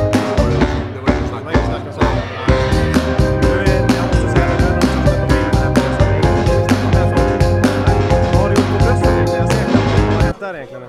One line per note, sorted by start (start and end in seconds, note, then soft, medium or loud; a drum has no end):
0.00 0.20 G#2 medium
0.13 0.33 G#2 medium
0.13 0.30 C4 medium
0.13 0.30 D#4 medium
0.13 0.30 G#4 medium
0.13 0.31 D#5 loud
0.13 snare loud
0.13 clap medium
0.13 closed hi-hat medium
0.13 tambourine medium
0.26 closed hi-hat medium
0.37 0.47 D2 medium
0.37 0.56 F#2 medium
0.37 0.59 A3 medium
0.37 0.59 D4 medium
0.37 0.60 F#4 medium
0.37 0.61 D5 medium
0.37 kick medium
0.37 closed hi-hat medium
0.37 tambourine soft
0.49 0.59 C#2 medium
0.49 snare soft
0.60 0.73 D2 loud
0.60 0.77 D2 loud
0.60 0.77 A3 medium
0.60 0.77 D4 medium
0.60 0.77 F#4 medium
0.60 0.78 D5 medium
0.60 kick loud
0.60 snare loud
0.60 crash medium
1.07 1.19 D2 medium
1.07 1.24 D2 loud
1.07 1.23 A3 medium
1.07 1.24 D4 medium
1.07 1.24 F#4 loud
1.07 1.24 D5 medium
1.07 kick loud
1.07 snare loud
1.54 1.71 A#1 loud
1.54 1.66 F2 medium
1.54 1.71 A#3 medium
1.54 1.71 D4 medium
1.54 1.72 F4 medium
1.54 1.71 D5 medium
1.54 kick medium
1.54 snare loud
2.01 2.18 A#1 medium
2.01 2.13 F2 medium
2.01 2.18 D5 medium
2.01 2.18 A#5 medium
2.01 kick medium
2.01 snare medium
2.01 crash medium
2.48 2.68 C2 loud
2.48 2.67 C3 medium
2.48 2.64 G3 loud
2.48 2.64 C4 medium
2.48 2.64 D#4 medium
2.48 6.20 D#4 medium
2.48 6.20 G4 medium
2.48 2.65 C5 loud
2.48 10.32 C5 medium
2.48 6.20 G5 medium
2.48 kick loud
2.48 crash medium
2.60 closed hi-hat soft
2.71 3.10 D#2 medium
2.71 2.87 G3 medium
2.71 2.88 C4 medium
2.71 2.88 D#4 medium
2.71 2.88 C5 medium
2.71 kick medium
2.71 closed hi-hat medium
2.71 tambourine soft
2.94 3.11 G3 medium
2.94 3.11 C4 medium
2.94 3.12 D#4 medium
2.94 3.12 C5 medium
2.94 snare loud
2.94 clap medium
2.94 closed hi-hat medium
2.94 tambourine medium
3.18 3.48 C2 medium
3.18 3.35 G3 medium
3.18 3.35 C4 medium
3.18 3.35 D#4 medium
3.18 3.36 C5 medium
3.18 kick medium
3.18 closed hi-hat medium
3.18 tambourine soft
3.42 3.61 G2 medium
3.42 3.58 G3 medium
3.42 3.58 C4 medium
3.42 3.58 D#4 medium
3.42 3.59 C5 loud
3.42 kick medium
3.42 closed hi-hat medium
3.42 tambourine soft
3.65 3.76 C2 medium
3.65 3.81 G3 medium
3.65 3.82 C4 medium
3.65 3.82 D#4 medium
3.65 3.82 C5 loud
3.65 kick medium
3.65 closed hi-hat medium
3.65 tambourine medium
3.77 4.06 A#1 medium
3.88 4.08 G2 medium
3.88 4.05 G3 medium
3.88 4.05 C4 medium
3.88 4.05 D#4 medium
3.88 4.05 C5 medium
3.88 snare loud
3.88 clap medium
3.88 closed hi-hat medium
3.88 tambourine loud
4.11 4.32 A#1 medium
4.11 4.31 A#2 medium
4.11 4.28 G3 medium
4.11 4.28 C4 medium
4.11 4.29 D#4 medium
4.11 4.29 C5 medium
4.11 kick loud
4.11 closed hi-hat medium
4.35 4.55 C2 loud
4.35 4.54 C3 medium
4.35 4.52 G3 loud
4.35 4.52 C4 medium
4.35 4.52 D#4 medium
4.35 4.52 F4 loud
4.35 kick loud
4.35 closed hi-hat medium
4.47 snare soft
4.47 closed hi-hat soft
4.59 4.79 D#2 medium
4.59 4.75 G3 medium
4.59 4.75 C4 medium
4.59 4.75 D#4 medium
4.59 4.76 F4 medium
4.59 kick medium
4.59 closed hi-hat medium
4.59 tambourine soft
4.82 5.02 C2 medium
4.82 4.98 G3 medium
4.82 4.99 C4 medium
4.82 4.99 D#4 medium
4.82 4.99 C5 medium
4.82 snare loud
4.82 clap medium
4.82 closed hi-hat medium
4.82 tambourine medium
5.04 5.35 C2 medium
5.04 5.21 G3 medium
5.04 5.22 C4 medium
5.04 5.22 D#4 medium
5.04 5.22 D5 medium
5.04 kick medium
5.04 closed hi-hat medium
5.04 tambourine medium
5.29 5.48 G2 medium
5.29 5.45 G3 loud
5.29 5.46 C4 medium
5.29 5.46 D#4 loud
5.29 5.46 C5 loud
5.29 kick medium
5.29 closed hi-hat medium
5.29 tambourine medium
5.40 closed hi-hat soft
5.52 5.63 A#1 loud
5.52 5.69 G3 medium
5.52 5.69 C4 medium
5.52 5.69 D#4 medium
5.52 5.69 C5 medium
5.52 5.75 G5 medium
5.52 kick medium
5.52 closed hi-hat medium
5.52 tambourine medium
5.65 5.94 C2 medium
5.75 5.92 G3 medium
5.75 5.92 C4 medium
5.75 5.92 D#4 medium
5.75 5.93 C5 medium
5.75 6.20 A#5 medium
5.75 snare loud
5.75 clap loud
5.75 closed hi-hat medium
5.75 tambourine medium
5.99 6.19 G1 medium
5.99 6.18 D#2 medium
5.99 6.15 G3 medium
5.99 6.16 C4 medium
5.99 6.16 D#4 medium
5.99 6.16 D5 medium
5.99 kick loud
5.99 closed hi-hat loud
6.22 6.42 F1 loud
6.22 6.42 F2 medium
6.22 6.39 G#3 loud
6.22 6.39 C4 medium
6.22 6.39 F4 loud
6.22 9.71 F4 medium
6.22 10.32 G#4 medium
6.22 6.40 C5 loud
6.22 9.71 G#5 medium
6.22 kick loud
6.22 closed hi-hat medium
6.22 tambourine soft
6.35 snare soft
6.35 closed hi-hat soft
6.45 6.66 G#1 medium
6.45 6.62 G#3 medium
6.45 6.62 C4 medium
6.45 6.63 F4 medium
6.45 6.63 C5 loud
6.45 kick medium
6.45 closed hi-hat medium
6.45 tambourine soft
6.69 6.89 G1 medium
6.69 6.85 G#3 medium
6.69 6.86 C4 medium
6.69 6.86 F4 medium
6.69 6.86 C5 medium
6.69 snare loud
6.69 clap loud
6.69 closed hi-hat medium
6.69 tambourine medium
6.91 7.22 G1 medium
6.91 7.08 G#3 medium
6.91 7.09 C4 medium
6.91 7.09 F4 medium
6.91 7.09 C5 loud
6.91 kick medium
6.91 closed hi-hat medium
6.91 tambourine soft
7.15 7.36 G2 medium
7.15 7.32 G#3 loud
7.15 7.32 C4 medium
7.15 7.32 F4 loud
7.15 7.33 C5 loud
7.15 kick medium
7.15 closed hi-hat medium
7.15 tambourine soft
7.28 closed hi-hat soft
7.39 7.50 F1 medium
7.39 7.55 G#3 medium
7.39 7.56 C4 medium
7.39 7.56 F4 medium
7.39 7.56 C5 medium
7.39 kick medium
7.39 closed hi-hat medium
7.39 tambourine medium
7.52 7.81 G1 medium
7.62 7.82 G2 medium
7.62 7.79 G#3 medium
7.62 7.79 C4 medium
7.62 7.79 F4 medium
7.62 7.80 C5 medium
7.62 snare loud
7.62 clap medium
7.62 closed hi-hat medium
7.62 tambourine medium
7.85 8.06 G1 medium
7.85 8.06 G#2 medium
7.85 8.02 G#3 medium
7.85 8.02 C4 medium
7.85 8.03 F4 medium
7.85 8.03 G4 medium
7.85 kick loud
7.85 closed hi-hat medium
7.85 tambourine soft
7.99 snare soft
8.09 8.30 F1 loud
8.09 8.29 F2 medium
8.09 8.26 G#3 loud
8.09 8.26 C4 loud
8.09 8.26 F4 medium
8.09 8.26 C5 loud
8.09 kick loud
8.09 closed hi-hat medium
8.09 tambourine soft
8.22 snare soft
8.22 closed hi-hat soft
8.32 8.53 G#1 medium
8.32 8.49 G#3 medium
8.32 8.49 C4 medium
8.32 8.50 F4 medium
8.32 8.50 C5 loud
8.32 kick medium
8.32 closed hi-hat medium
8.32 tambourine soft
8.55 8.76 G1 medium
8.55 8.72 G#3 medium
8.55 8.73 C4 medium
8.55 8.73 F4 medium
8.55 8.73 C5 medium
8.55 snare loud
8.55 clap loud
8.55 closed hi-hat medium
8.55 tambourine medium
8.78 9.00 G1 medium
8.78 8.95 G#3 medium
8.78 8.96 C4 medium
8.78 8.96 F4 medium
8.78 8.96 C5 medium
8.78 kick medium
8.78 closed hi-hat medium
8.78 tambourine medium
9.01 9.14 F1 medium
9.01 9.22 F2 medium
9.01 9.19 G#3 loud
9.01 9.19 C4 medium
9.01 9.19 F4 loud
9.01 9.19 C5 loud
9.01 kick medium
9.01 tambourine soft
9.16 9.25 G#1 medium
9.25 9.42 G#3 medium
9.25 9.42 C4 medium
9.25 9.42 F4 medium
9.25 9.43 C5 medium
9.25 tambourine medium
9.39 9.49 A#1 medium
9.48 9.60 C2 medium
9.48 9.65 G#3 medium
9.48 9.66 C4 medium
9.48 9.66 F4 medium
9.48 9.66 A#4 medium
9.48 clap medium
9.48 tambourine loud
9.72 9.84 G#1 medium
9.72 9.92 D#2 medium
9.72 10.10 G#3 medium
9.72 10.11 C4 medium
9.72 10.11 D#4 medium
9.72 10.32 D#4 medium
9.72 10.11 C5 medium
9.72 10.32 G#5 medium
9.72 snare loud
9.85 9.95 G#1 medium
9.85 snare medium
9.97 10.17 G#1 loud
9.97 10.16 G#2 medium
9.97 kick loud
9.97 closed hi-hat medium
9.97 tambourine soft
10.10 snare soft
10.19 10.32 C2 medium
10.19 10.32 G#3 medium
10.19 10.32 C4 medium
10.19 10.32 D#4 medium
10.19 10.32 C5 medium
10.19 kick medium
10.19 closed hi-hat medium
10.19 tambourine soft